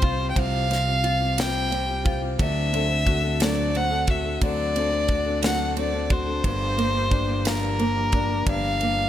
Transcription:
Already playing: C2 C3 G3 C4 F4 G4 C5
0.02 F4, kick, ride
0.18 C4 F4 G4
0.31 G5
0.36 C2 C3 F3 C4 F4 G4 F5, kick, ride
0.69 F3 C4 F4 G4, snare, ride
0.86 C4 F4 G4
1.04 F4, ride
1.20 C4 F4 G4
1.37 C3 F3 G3 C4 F4 G4 G5, snare, ride
1.71 F3 C4 F4 G4, ride
1.88 C4 F4 G4
2.05 F4, kick, ride
2.22 C4 F4 G4
2.38 D2 D3 F#3 C4 D4 A4 E5, kick, ride
2.72 F#3 C4 D4 A4, ride
2.89 C4 D4 A4
3.06 F#4, kick, ride
3.23 C4 D4 A4
3.40 D3 F#3 A3 C4 D4 A4 D5, snare, ride
3.73 F#3 C4 D4 A4 F#5, ride
3.90 C4 D4 A4
4.07 F#4 E5, kick, ride
4.24 C4 D4 A4
4.41 D2 D3 F#3 C4 D4 A4 D5, kick, ride
4.75 F#3 C4 D4 A4, ride
4.94 C4 D4
5.08 F#4, kick, ride
5.25 C4 D4 A4
5.42 D3 F#3 A3 C4 D4 A4 F#5, snare, ride
5.75 F#3 C4 D4 A4 D5, ride
5.93 C4 D4 A4
6.10 F#4 C5, kick, ride
6.26 C4 D4 A4
6.44 G1 G2 D3 F3 A#3 D4 G4, kick, ride
6.77 F3 A#3 D4 G4, ride
6.94 F3 A#3 D4 G4
7.10 D4, kick, ride
7.28 F3 A#3 D4 G4
7.45 G2 D3 F3 A#3 D4 G4 A#4, snare, ride
7.79 F3 A#3 D4 G4, ride
7.96 F3 A#3 D4 G4
8.12 D4, kick, ride
8.29 F3 A#3 D4 G4
8.46 G1 G2 D3 F3 A#3 D4 G4 F5, kick, ride
8.80 F3 A#3 D4 G4, ride
8.97 F3 A#3 D4 G4

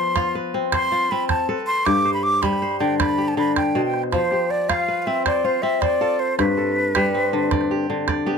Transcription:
Already playing: F3 B3 C6
0.16 F4, calabash thump, calabash click
0.35 B4
0.54 C4
0.72 C5 C6, calabash thump, calabash click
0.82 calabash click
0.92 F4
1.11 C4 B5
1.29 A5, calabash thump, calabash click
1.49 A4 B4
1.67 C6
1.86 G2 D6, calabash thump, calabash click
1.96 calabash click
2.05 C5, calabash click
2.14 B5
2.23 D6
2.34 calabash click
2.42 G3 B5, calabash thump, calabash click
2.53 calabash click
2.62 C5, calabash click
2.71 calabash click
2.80 D3 G5, calabash click
2.99 D5 B5, calabash thump, calabash click
3.09 calabash click
3.18 G4
3.28 A5
3.37 D3 B5
3.56 G5, calabash thump, calabash click
3.75 B2 C5
3.85 G5
3.94 calabash click
4.04 calabash click
4.12 F3 C5, calabash thump, calabash click
4.31 G4, calabash click
4.50 D5, calabash click
4.69 F4 F5, calabash thump, calabash click
4.88 B4
5.02 F5
5.07 C4 E5
5.26 C5 D5, calabash thump, calabash click
5.36 calabash click
5.44 F4 C5
5.62 C4 E5
5.81 C5 D5, calabash thump, calabash click
6.01 F4 A4
6.19 C5
6.39 G2 B4, calabash thump, calabash click
6.57 A4, calabash click
6.76 calabash click
6.95 G3, calabash thump, calabash click
7.14 C4
7.33 D3
7.51 D5, calabash thump, calabash click
7.61 calabash click
7.71 G4
7.90 D3
8.08 D5, calabash thump, calabash click
8.26 B3 G4

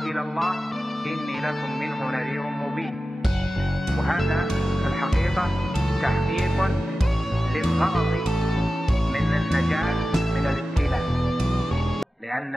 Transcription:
Already playing: A3 D4
0.10 D3
0.42 A3 E5
0.72 B3 D5
1.05 D3
1.34 D3 A4
1.68 A3
1.99 D3
2.31 A3
2.62 B3
2.93 D3
3.25 F#1 F#2 C#5 F#5, kick, crash
3.56 F#1 C#3
3.87 C#2 E3, ride
4.18 F#1 A3 A4 E5
4.50 F#1 C#4 C#5, ride
4.81 E3 C#5
5.13 F#1 F#2 B4 C#5, kick, ride
5.44 F#1 C#3
5.74 C#2 E3 A4, ride
6.06 F#1 A3 A4
6.38 F#1 C#4, ride
6.69 E3 C#5
7.00 A1 A2 C#5, kick, ride
7.32 A1 E3
7.63 E2 E3, ride
7.95 A1 A4 B4
8.26 A1 C#4 A4, ride
8.57 E3 C#5
8.88 A1 A2 C#5, kick, ride
9.19 A1 E3
9.51 E2 E3, ride
9.82 A1 A4 D5
10.13 A1 C#4 E5, snare, ride
10.45 E3 C#5
10.76 E1 E2 E3 B3 D4 G#4 B4 D5, kick, ride
11.08 E1 B2
11.40 B1 E3, ride
11.71 E1 G#3 G#4 C#5

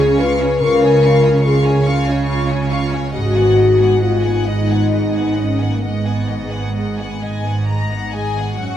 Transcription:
Already playing: C#2 C#3 G#3 C#4 F4 G#4 C#5 F5 G#5
0.00 C#4 C#5
0.19 F4 B4 F5 C#6
0.40 G#3 C#4 C#5 G#5
0.60 C#2 C#3 A#4 F5 C#6
0.64 F4
0.81 C#4 C#5 G#5
1.02 G#3 F4 F5 C#6
1.23 C#4 F4 C#5 G#5
1.43 G#4 F5 C#6
1.48 F4
1.64 C#4 C#5 G#5
1.85 C#2 C#3 F4 F5 C#6
2.05 C#5 G#5
2.10 C#4
2.27 F5 C#6
2.31 F4
2.48 C#4 G#4 C#5 G#5
2.70 F4 F5 C#6
2.90 G#3 C#5 G#5
2.94 C#4
3.10 G#1 G#2 D#5 F#5
3.15 G#2 G#3 F#4
3.32 D#3 F#5 G#5
3.37 B3
3.53 G#3 D#5 F#5
3.59 G#3
3.77 B3 F#5 G#5
3.99 G#3 D#4 F4 D#5 F#5
4.20 G#4 F#5 G#5
4.25 B3
4.44 G#1 G#2 G#3 D#4 B4 D#5 F#5
4.68 B3 D#5 F#5 G#5
4.90 G#3 B4 D#5 F#5
5.13 B3 D#4 F#5 G#5
5.34 G#3 B3 C#4 D#5 F#5
5.59 D#3 A#3 B3 F#5 G#5
5.82 G#1 G#2 G#3 B3 D#5 F#5
6.05 G#3 B3 F#5 G#5
6.28 D#3 G#3 D#5 F#5
6.50 B3 F#5 G#5
6.74 G#3 D#4 D#5 F#5
6.96 B3 G#4 F#5 G#5
7.19 G#1 G#2 G#3 B4 D#5 G#5
7.44 B3 D#5 F#5
7.67 G#3 B4 D#5 A#5
7.90 B3 D#4 F#5
8.11 G#3 B3 G#4 D#5 G#5
8.36 D#3 B3 F#5
8.57 F#2 F#3 C#4 F#4 F#5

